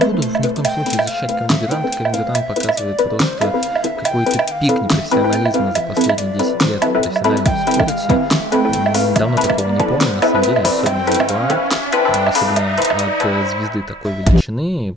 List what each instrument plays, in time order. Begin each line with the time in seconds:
Already playing: synth texture A3 C5, ney C5
0.01 synth stab C4 E4 A4 B4, closed hi-hat, low woodblock
0.14 synth stab C4 E4 A4 B4
0.22 closed hi-hat
0.35 low woodblock
0.43 synth stab C4 E4 A4 B4, closed hi-hat
0.56 closed hi-hat
0.64 ney G5, closed hi-hat, riser, low woodblock
0.86 synth stab C4 E4 A4 B4, closed hi-hat
0.90 closed hi-hat
0.93 closed hi-hat
0.99 low woodblock
1.07 ney F5, closed hi-hat
1.29 synth stab C4 E4 A4 B4, closed hi-hat
1.49 ney E5, snare, closed hi-hat
1.71 synth stab C4 E4 A4 B4, ney G5, closed hi-hat
1.84 synth stab C4 E4 A4 B4
1.92 closed hi-hat
2.05 low woodblock
2.13 synth stab C4 E4 A4 B4, ney F5, closed hi-hat
2.35 ney E5, closed hi-hat, low woodblock
2.56 synth stab C4 E4 A4 B4, closed hi-hat
2.60 closed hi-hat
2.63 closed hi-hat
2.69 low woodblock
2.77 ney D5, closed hi-hat
2.99 synth stab C4 E4 A4 B4, closed hi-hat
3.20 ney C5, snare, closed hi-hat
3.41 synth stab C4 E4 A4 B4, ney F5, closed hi-hat, low woodblock
3.54 synth stab C4 E4 A4 B4
3.63 closed hi-hat
3.75 low woodblock
3.83 synth stab C4 E4 A4 B4, ney E5, closed hi-hat
4.05 ney G5, closed hi-hat, low woodblock
4.26 synth stab C4 E4 A4 B4, closed hi-hat
4.31 closed hi-hat
4.34 closed hi-hat
4.39 low woodblock
4.48 ney G5, closed hi-hat
4.52 ney F5
4.69 synth stab C4 E4 A4 B4, closed hi-hat
4.90 ney E5, snare, closed hi-hat
5.11 synth stab C4 E4 A4 B4, ney G5, closed hi-hat
5.24 synth stab C4 E4 A4 B4
5.33 closed hi-hat
5.45 low woodblock
5.54 synth stab C4 E4 A4 B4, ney F5, closed hi-hat
5.75 ney E5, closed hi-hat, low woodblock
5.97 synth stab C4 E4 A4 B4, closed hi-hat
6.01 closed hi-hat
6.04 closed hi-hat
6.09 low woodblock
6.18 ney D5, closed hi-hat
6.39 synth stab C4 E4 A4 B4, closed hi-hat
6.61 ney C5, snare, closed hi-hat
6.82 synth stab C4 E4 A4 B4, closed hi-hat, low woodblock
6.95 synth stab C4 E4 A4 B4
7.03 closed hi-hat
7.16 low woodblock
7.24 synth stab C4 E4 A4 B4, ney E5, closed hi-hat
7.37 closed hi-hat
7.46 ney G5, kick, closed hi-hat, low woodblock
7.67 synth stab C4 E4 A4 B4, closed hi-hat
7.71 closed hi-hat
7.74 closed hi-hat
7.80 kick, low woodblock
7.88 ney F5, closed hi-hat
8.09 synth stab C4 E4 A4 B4, kick, closed hi-hat
8.31 ney E5, snare, closed hi-hat
8.52 synth stab C4 E4 A4 B4, ney G5, closed hi-hat
8.65 synth stab C4 E4 A4 B4
8.73 closed hi-hat
8.86 low woodblock
8.94 synth stab C4 E4 A4 B4, ney F5, open hi-hat
9.16 ney E5, kick, closed hi-hat, low woodblock
9.37 synth stab C4 E4 A4 B4, closed hi-hat
9.41 closed hi-hat
9.44 closed hi-hat
9.50 kick, low woodblock
9.58 ney D5, closed hi-hat
9.80 synth stab C4 E4 A4 B4, kick, closed hi-hat
10.01 ney C5, snare, closed hi-hat
10.22 synth stab C4 E4 A4 B4, ney E5, closed hi-hat, low woodblock
10.35 synth stab C4 E4 A4 B4
10.43 closed hi-hat
10.56 low woodblock
10.65 synth stab C4 E4 A4 B4, ney D5, kick, open hi-hat
10.86 ney G5, kick, closed hi-hat, low woodblock
11.07 synth stab C4 E4 A4 B4, closed hi-hat
11.12 closed hi-hat
11.14 closed hi-hat
11.20 kick, low woodblock
11.29 ney F5, closed hi-hat
11.50 synth stab C4 E4 A4 B4, kick, closed hi-hat
11.71 ney E5, snare, closed hi-hat
11.92 synth stab C4 E4 A4 B4, ney G5, closed hi-hat
12.05 synth stab C4 E4 A4 B4
12.14 closed hi-hat
12.26 low woodblock
12.35 synth stab C4 E4 A4 B4, ney F5, open hi-hat
12.56 ney E5, kick, closed hi-hat, low woodblock
12.78 synth stab C4 E4 A4 B4, closed hi-hat
12.82 closed hi-hat
12.85 closed hi-hat
12.90 kick, low woodblock
12.99 ney D5, closed hi-hat
13.20 synth stab C4 E4 A4 B4, kick, closed hi-hat
13.41 ney C5
14.05 ney E5
14.26 wobble bass A1, kick, closed hi-hat, impact, low woodblock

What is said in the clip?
буду ни в коем случае защищать Кевина Дюранта. Кевин Дюрант показывает просто какой-то пик непрофессионализма за последние 10 лет в профессиональном спорте. Давно такого не помню, на самом деле, особенно в НБА, особенно от звезды такой величины,